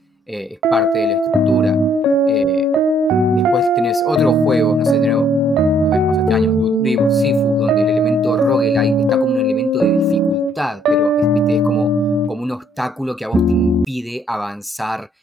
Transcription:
0.63 E4 E5
1.34 G#2 F#3 B3 D#4 D#5
2.04 C#4 C#5
2.74 D#4 D#5
3.10 G#2 F#3 B3 F#4 F#5
3.45 F4 F5
4.16 A#2 D#3 A#3 D#4 D#5
4.86 C#4 C#5
5.57 F2 D#3 A3 D#4 D#5
5.92 F#4 F#5
6.28 A3 A4
6.98 A#2 G#3 C#4 C#5
7.69 D#4 D#5
8.39 C#4 C#5
8.75 A#2 G#3 C#4
9.09 C4 C5
9.80 F3 G#3 C#4 D#4 C#5
10.86 D4 D5
11.22 A#2 G#3 D4
13.33 D#2 F#3 A#3 C#4 F4

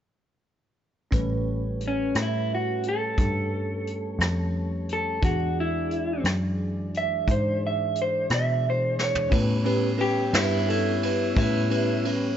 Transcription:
1.11 A1 G3 C#4 B4, kick, closed hi-hat
1.15 A3
1.80 closed hi-hat
1.88 C#4
2.15 A2, cross-stick, closed hi-hat
2.22 E4
2.55 F#4
2.83 closed hi-hat
2.89 A4
3.18 G2, kick, closed hi-hat
3.87 closed hi-hat
4.19 F2, cross-stick, closed hi-hat
4.89 A4, closed hi-hat
5.22 E2 E3 G#3 D4 F#4 G#4, kick, closed hi-hat
5.60 E4
5.91 closed hi-hat
6.24 F#2, cross-stick, closed hi-hat
6.94 E5, closed hi-hat
7.28 G#2 C5, kick, closed hi-hat
7.67 E5
7.95 closed hi-hat
8.02 C5
8.30 B2, cross-stick, closed hi-hat
8.34 E5
8.70 C5
8.99 C#5, snare
9.15 floor tom
9.30 A2 G3 C#4 G4 B4, kick, ride
9.34 B3
9.65 C#4 G4 B4, ride
9.98 C#4 G4 B4, ride
10.33 G2 C#4 E4 G4 B4, snare, ride
10.67 C#4 E4 G4 A4, ride
11.03 C#4 G4 B4, ride
11.35 A2 C#4 E4 G4 B4, kick, ride
11.70 C#4 G4 B4, ride
12.05 C#4 G4 B4, ride

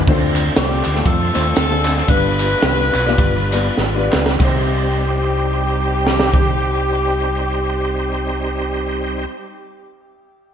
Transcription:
0.07 D2 D3 A3 C4 D4 F4 C5, kick, crash
0.36 clap, ride bell
0.55 C2 A3 C4 D4 F4 G4 C5, snare, ride bell
0.84 D2, clap, ride bell
0.94 A3 C4 D4 F4 A4, snare
1.06 F2 C4 F4 A4, kick, ride bell
1.33 D#2 A3 C4 D4 F4 C5, clap, ride bell
1.56 D2 C4 F4 A4, snare, ride bell
1.70 A3 C4 D4 F4 G#4
1.85 clap, ride bell
1.97 snare
2.06 G1 G2 G3 B3 D4 F4 B4, kick, ride bell
2.39 clap, ride bell
2.62 C2 G3 B3 D4 F4 B4, snare, ride bell
2.94 B1, clap, ride bell
3.06 G3 B3 D4 F4 D5, snare
3.18 G1, kick, ride bell
3.52 G3 B3 D4 F4 B4, clap, ride bell
3.78 G#1, snare
3.94 G3 B3 D4 F4 B4
4.12 C#2, snare, clap
4.26 snare
4.37 C2 G3 C4 D#4 G4, kick, clap, crash
4.41 C4 D#4 C5
6.07 snare
6.20 snare
6.34 kick

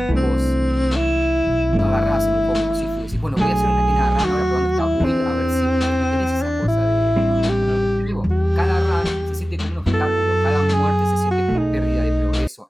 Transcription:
Already playing: B3
0.09 C2 E3 A3, brush sweep
0.14 C4 D4
0.91 snare, hi-hat pedal
0.96 E4
1.47 B1
1.73 G1 E3 A3 D4, brush sweep
1.79 E4
2.54 snare, hi-hat pedal
3.12 A1
3.36 B1 F#3 A3, brush sweep, snare
3.41 D4 G#4
4.18 D#2, snare, hi-hat pedal
4.24 F#4
4.79 E4
5.00 E2 E3 C4 D4, brush sweep
5.05 C4 G#4
5.80 snare, hi-hat pedal
6.42 D4
6.61 A1, brush sweep
6.68 E4
7.16 G3 C4 D4
7.43 snare, hi-hat pedal
7.49 G4
8.23 E2, brush sweep
8.31 G4
9.04 E2, snare, hi-hat pedal
9.59 snare
9.86 F#2 F#3 B3 E4, brush sweep, snare
9.94 A4
10.69 snare, hi-hat pedal
10.74 G#4
11.31 F#4
11.49 B1 A3, brush sweep
11.55 D#4
11.60 G#4
12.33 snare, hi-hat pedal

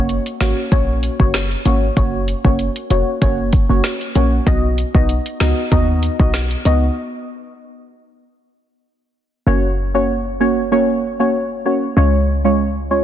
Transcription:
Already playing: F#1 A#3 C#4 F#4 C#5
0.09 closed hi-hat
0.26 closed hi-hat
0.40 G#1 A#3 C#4 F#4 C#5, snare, closed hi-hat
0.72 A#1 A#3 C#4 F#4 C#5, kick, closed hi-hat
1.03 closed hi-hat
1.20 F#1 A#3 C#4 F#4 C#5, kick
1.34 snare, closed hi-hat
1.51 closed hi-hat
1.65 G#1 A#3 C#4 F#4 C#5, closed hi-hat
1.97 F#1 A#3 C#4 F#4 C#5, kick, closed hi-hat
2.28 closed hi-hat
2.45 F#1 A#3 C#4 F#4 C#5, kick
2.59 closed hi-hat
2.76 closed hi-hat
2.90 F1 A#3 C#4 F#4 C#5, closed hi-hat
3.21 F#1 A#3 C#4 F#4 C#5, kick, closed hi-hat
3.53 kick, closed hi-hat
3.69 F#1 A#3 C#4 F#4 C#5
3.84 snare, closed hi-hat
4.01 closed hi-hat
4.15 A#1 A#3 C#4 F#4 C#5, closed hi-hat
4.47 B1 B3 D#4 F#4 D#5, kick, closed hi-hat
4.78 closed hi-hat
4.95 B1 B3 D#4 F#4 D#5, kick
5.09 closed hi-hat
5.26 closed hi-hat
5.40 C#2 B3 D#4 F#4 D#5, snare, closed hi-hat
5.71 D#2 B3 D#4 F#4 D#5, kick, closed hi-hat
6.03 closed hi-hat
6.19 B1 B3 D#4 F#4 D#5, kick
6.34 snare, closed hi-hat
6.51 closed hi-hat
6.65 C#2 B3 D#4 F#4 D#5, closed hi-hat
9.47 F#1 A#3 C#4 F#4 C#5
9.94 A#3 C#4 F#4 C#5
10.40 A#3 C#4 F#4 C#5
10.71 A#3 C#4 F#4 C#5
11.19 A#3 C#4 F#4 C#5
11.65 A#3 C#4 F#4 C#5
11.96 C#2 G#3 C#4 F4 C#5
12.44 G#3 C#4 F4 C#5
12.90 G#3 C#4 F4 C#5

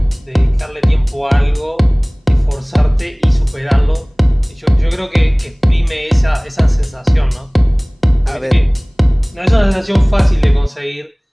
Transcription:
0.11 open hi-hat
0.35 kick
0.59 open hi-hat
0.83 kick
1.07 open hi-hat
1.31 kick
1.55 open hi-hat
1.79 kick
2.03 open hi-hat
2.27 kick
2.51 open hi-hat
2.75 kick
2.99 open hi-hat
3.23 kick
3.47 open hi-hat
3.71 kick
3.95 open hi-hat
4.19 kick
4.43 open hi-hat
4.67 kick
4.91 open hi-hat
5.15 kick
5.39 open hi-hat
5.63 kick
5.87 open hi-hat
6.11 kick
6.35 open hi-hat
6.59 kick
6.83 open hi-hat
7.07 kick
7.31 open hi-hat
7.55 kick
7.79 open hi-hat
8.03 kick
8.27 open hi-hat
8.51 kick
8.75 open hi-hat
8.99 kick
9.23 open hi-hat
9.47 kick
9.71 open hi-hat
9.95 kick
10.19 kick, open hi-hat
10.43 kick

